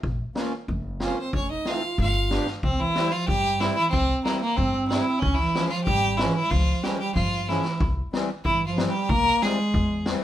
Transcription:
0.03 upright bass A#1, kick
0.35 accordion A#3 C#4 F4, snare
0.68 upright bass F#1, kick
1.00 accordion A#3 C#4 F4, clarinet C4, snare
1.04 violin C5
1.18 clarinet C4, violin C5
1.33 upright bass F1, clarinet C#4, violin C#5, kick
1.51 clarinet D#4, violin D#5
1.65 accordion A3 C4 F4, clarinet F4, violin F5, snare
1.75 clarinet D#4
1.83 clarinet F4
1.98 upright bass G1, clarinet F4, violin F5, kick, snare
2.30 accordion B3 D4 G4, snare
2.46 snare
2.63 upright bass C2, violin C4, clarinet C4, kick
2.80 clarinet E3, violin E4
2.94 accordion G3 C4 E4, snare
3.12 clarinet F3, violin F4
3.28 upright bass G2, clarinet G3, violin G4, kick
3.60 accordion G3 C4 E4, violin E4, snare
3.74 clarinet E3, violin E4
3.90 upright bass C2, violin C4, clarinet C4, kick
4.25 accordion G3 C4 E4, violin A#3, snare
4.40 violin A#3, clarinet A#3, snare
4.56 upright bass G2, violin C4, clarinet C4, kick
4.88 accordion G3 C4 E4, violin E4, snare
5.19 upright bass C#2, violin C#4, clarinet C#4, kick
5.35 violin E4
5.39 clarinet E3, snare
5.54 accordion F3 G#3 C#4, snare
5.68 violin F4
5.72 clarinet F3
5.84 upright bass G#1, clarinet G3, violin G4, kick
6.17 clarinet E3, accordion F3 G#3 C#4, violin E4, snare
6.35 violin E4
6.44 clarinet G3
6.50 upright bass C#2, clarinet F3, violin F4, kick
6.83 accordion F3 G#3 C#4, clarinet G3, violin G4, snare
6.98 clarinet G3, violin G4
7.15 upright bass G2, clarinet F3, violin F4, kick
7.41 clarinet F3
7.47 clarinet E3, accordion F3 G#3 C#4, violin E4, snare
7.65 snare
7.80 upright bass C2, kick
8.13 accordion E3 G3 C4, snare
8.44 upright bass G2, clarinet E3, violin E4, kick
8.66 clarinet F3, violin F4
8.76 accordion E3 G3 C4, snare
8.88 clarinet G3, violin G4
9.09 upright bass C2, clarinet A#3, violin A#4, kick
9.26 snare
9.42 accordion E3 G3 C4, clarinet G#3, violin G#4, snare
9.74 upright bass E2, kick
10.06 accordion E3 G3 C4, snare

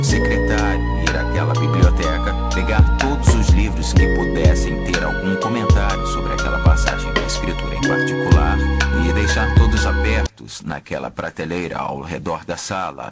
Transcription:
0.07 808-style bass A#1, fm electric piano A#2 A#3 D4, string section A#3 D4 G#5 B5, closed hi-hat
0.12 fm electric piano G#4 A#4, synth bell A#6
0.21 fm electric piano B4
0.58 closed hi-hat
1.07 synth bell F#6, finger snap, closed hi-hat
1.34 808-style bass A#2
1.55 synth bell D6, closed hi-hat
1.82 808-style bass A#1, kick, closed hi-hat
2.02 string section A#5, synth bell D#6, closed hi-hat
2.51 808-style bass B1, synth bell F6, closed hi-hat
2.79 808-style bass A#1, kick
2.99 finger snap, closed hi-hat
3.27 808-style bass A#1, kick, cross-stick
3.48 808-style bass A#1, kick, closed hi-hat
3.93 808-style bass F#1, fm electric piano F#3 C#4 F4, string section C#5 A#5 C#6, kick, closed hi-hat
3.99 fm electric piano G#4 A#4, synth bell A#6
4.45 808-style bass F#1, kick, closed hi-hat
4.93 synth bell F#6, finger snap, closed hi-hat
5.41 synth bell C#6, closed hi-hat
5.70 808-style bass F#1, kick, closed hi-hat
5.90 synth bell D#6, closed hi-hat
6.38 808-style bass G#1, synth bell F6, closed hi-hat
6.66 808-style bass F#1, kick
6.86 finger snap, closed hi-hat
7.16 cross-stick
7.35 closed hi-hat
7.81 fm electric piano C#3 C#4, string section B4 G#5, closed hi-hat
7.85 fm electric piano D#4 F#4 B4, synth bell G#6
8.32 808-style bass C#2, kick, closed hi-hat
8.80 synth bell F#6, finger snap, closed hi-hat
9.08 808-style bass D#2
9.24 synth bell G6
9.28 808-style bass C#2, synth bell G#6, closed hi-hat
9.57 808-style bass C#2, kick
9.77 synth bell F#6, closed hi-hat

